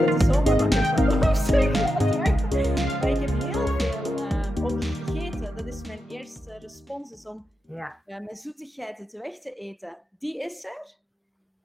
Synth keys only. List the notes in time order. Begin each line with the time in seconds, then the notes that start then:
Already playing: D#4 F4 A#4 F5
0.46 C4 D#4 G#4
0.59 C4 D#4 G#4
0.98 C4 D#4 A#4
1.49 C4 D#4 G#4
2.00 C4 D#4 G#4
2.51 C#4 F4 G#4
2.64 C#4 F4 A#4
3.03 C#4 F4 G#4
3.54 C#4 F4 G#4
4.05 C#4 F4 A#4
4.57 A#3 D#4 G4
4.69 A#3 D#4 G4
5.08 A#3 D#4 G4
5.59 A#3 D#4 G4
6.10 A#3 D#4 G4
6.62 A#3 D#4 G4
6.74 A#3 D#4 G4
7.13 A#3 D#4 G4
7.64 A#3 D#4 G4
8.15 A#3 D#4 G4